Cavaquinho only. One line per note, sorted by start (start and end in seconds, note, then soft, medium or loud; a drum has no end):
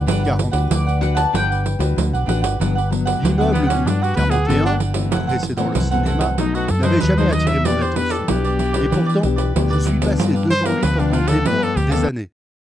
0.07 0.22 D4 medium
0.07 0.22 G4 medium
0.07 0.22 B4 medium
0.07 0.22 F#5 medium
0.23 0.37 G4 soft
0.23 0.37 B4 soft
0.23 0.38 F#5 soft
0.37 muted cavaquinho stroke soft
0.51 0.85 G4 medium
0.51 0.84 B4 medium
0.51 0.84 F#5 medium
0.86 1.00 G4 soft
0.86 1.01 B4 soft
0.86 1.01 F#5 medium
1.01 1.16 D4 soft
1.01 1.16 G4 medium
1.01 1.15 B4 soft
1.01 1.14 F#5 medium
1.15 1.32 G4 soft
1.15 1.32 B4 medium
1.15 1.31 F#5 medium
1.32 1.48 D4 medium
1.32 1.48 G4 medium
1.32 1.48 B4 medium
1.32 1.48 F#5 medium
1.49 1.64 G4 soft
1.49 1.64 B4 soft
1.49 1.64 F#5 soft
1.64 muted cavaquinho stroke soft
2.13 2.26 G4 soft
2.13 2.26 B4 soft
2.13 2.27 F#5 medium
2.26 2.42 D4 medium
2.26 2.42 G4 medium
2.26 2.42 B4 medium
2.26 2.41 F#5 medium
2.42 2.59 G4 soft
2.42 2.58 B4 soft
2.42 2.58 F#5 medium
2.59 2.74 D4 soft
2.59 2.75 G4 medium
2.59 2.75 B4 medium
2.59 2.74 F#5 medium
2.75 2.89 G4 soft
2.75 2.89 B4 medium
2.75 2.90 F#5 medium
2.90 muted cavaquinho stroke soft
3.05 3.21 G4 soft
3.05 3.22 B4 medium
3.05 3.21 F#5 medium
3.22 3.37 D4 soft
3.22 3.38 G4 medium
3.22 3.38 B4 soft
3.22 3.37 F#5 medium
3.38 3.52 G4 medium
3.38 3.52 B4 medium
3.38 3.53 F#5 medium
3.52 3.68 D4 medium
3.52 3.68 G4 medium
3.52 3.67 B4 medium
3.52 3.66 F#5 medium
3.67 3.85 G4 soft
3.67 3.84 B4 medium
3.67 3.83 F#5 medium
3.85 4.00 D4 soft
3.85 4.01 G4 soft
3.85 4.01 B4 soft
3.85 4.00 F#5 medium
4.01 4.16 G4 medium
4.01 4.16 B4 medium
4.01 4.16 F#5 medium
4.16 muted cavaquinho stroke soft
4.31 4.64 G4 medium
4.31 4.63 B4 medium
4.31 4.63 F#5 medium
4.65 4.78 G4 soft
4.65 4.79 B4 medium
4.65 4.79 F#5 medium
4.79 5.10 D4 soft
4.79 5.11 G4 soft
4.79 5.11 B4 soft
4.79 5.11 F#5 soft
5.11 5.27 E4 medium
5.11 5.27 A4 medium
5.11 5.27 C5 medium
5.11 5.26 F#5 medium
5.27 5.42 A4 medium
5.27 5.42 C5 medium
5.27 5.43 F#5 medium
5.42 muted cavaquinho stroke soft
5.57 5.74 A4 medium
5.57 5.74 C5 medium
5.57 5.73 F#5 medium
5.75 5.90 E4 soft
5.75 5.91 A4 soft
5.75 5.91 C5 soft
5.75 5.90 F#5 medium
5.91 6.06 A4 medium
5.91 6.06 C5 medium
5.91 6.06 F#5 medium
6.05 6.21 E4 medium
6.05 6.21 A4 medium
6.05 6.20 C5 medium
6.05 6.19 F#5 medium
6.20 6.37 A4 medium
6.20 6.37 C5 medium
6.20 6.37 F#5 medium
6.38 6.53 D#4 soft
6.38 6.54 A4 soft
6.38 6.54 B4 soft
6.38 6.53 D#5 medium
6.55 6.68 A4 medium
6.55 6.68 B4 medium
6.55 6.69 D#5 medium
6.69 muted cavaquinho stroke soft
6.83 7.17 A4 medium
6.83 7.17 B4 medium
6.83 7.16 D#5 medium
7.18 7.32 A4 medium
7.18 7.33 B4 medium
7.18 7.33 D#5 medium
7.32 7.64 D#4 soft
7.32 7.65 A4 soft
7.32 7.65 B4 soft
7.32 7.65 D#5 medium
7.65 7.80 E4 medium
7.65 7.81 G4 medium
7.65 7.81 B4 medium
7.65 7.80 D5 medium
7.81 7.95 G4 soft
7.81 7.96 B4 medium
7.81 7.96 D5 medium
7.96 muted cavaquinho stroke soft
8.11 8.28 G4 soft
8.11 8.28 B4 medium
8.11 8.27 D5 medium
8.28 8.44 E4 soft
8.28 8.44 G4 soft
8.28 8.44 B4 soft
8.28 8.44 D5 medium
8.45 8.58 G4 medium
8.45 8.59 B4 medium
8.45 8.59 D5 medium
8.59 8.75 E4 medium
8.59 8.74 G4 medium
8.59 8.73 B4 medium
8.59 8.71 D5 medium
8.73 8.89 G4 medium
8.73 8.90 B4 medium
8.73 8.90 D5 medium
8.90 9.06 E4 soft
8.90 9.06 G4 medium
8.90 9.06 B4 medium
8.90 9.05 D5 medium
9.06 9.20 G4 medium
9.06 9.21 B4 medium
9.06 9.21 D5 medium
9.21 muted cavaquinho stroke soft
9.36 9.70 G4 medium
9.36 9.69 B4 medium
9.36 9.69 D5 medium
9.70 9.84 G4 medium
9.70 9.85 B4 medium
9.70 9.86 D5 medium
9.85 10.17 E4 soft
9.85 10.17 G4 soft
9.85 10.17 B4 soft
9.85 10.18 D5 soft
10.18 10.33 D4 soft
10.18 10.33 G4 medium
10.18 10.34 B4 medium
10.18 10.33 F5 medium
10.34 10.48 G4 soft
10.34 10.49 B4 medium
10.34 10.49 F5 medium
10.49 muted cavaquinho stroke soft
10.63 10.80 G4 soft
10.63 10.80 B4 medium
10.63 10.80 F5 medium
10.80 10.96 D4 medium
10.80 10.96 G4 medium
10.80 10.97 B4 medium
10.80 10.96 F5 medium
10.97 11.11 G4 medium
10.97 11.12 B4 medium
10.97 11.13 F5 medium
11.12 11.28 D4 medium
11.12 11.28 G4 medium
11.12 11.26 B4 medium
11.12 11.25 F5 medium
11.26 11.43 G4 soft
11.26 11.44 B4 medium
11.26 11.43 F5 medium
11.44 11.60 D4 medium
11.44 11.60 G4 soft
11.44 11.60 B4 soft
11.44 11.59 F5 soft
11.60 11.74 G4 medium
11.60 11.75 B4 medium
11.60 11.75 F5 medium
11.75 muted cavaquinho stroke soft
11.89 12.09 G4 medium
11.89 12.09 B4 medium
11.89 12.09 F5 medium